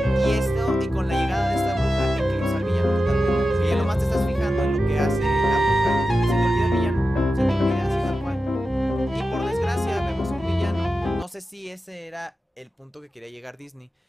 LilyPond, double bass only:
\new Staff \with { instrumentName = "Double bass" } { \clef bass \time 2/4 \tempo 4 = 139 c,4 g,4 | c,4 g,4 | c,4 g,4 | f,4 c,4 |
f,4 c,4 | des,4 aes,,4 | des,4 aes,,4 | bes,,4 f,4 |
c,4 g,4 | c,4 g,4 | c,4 c,4 | f,4 c,4 |
f,4 c,4 | }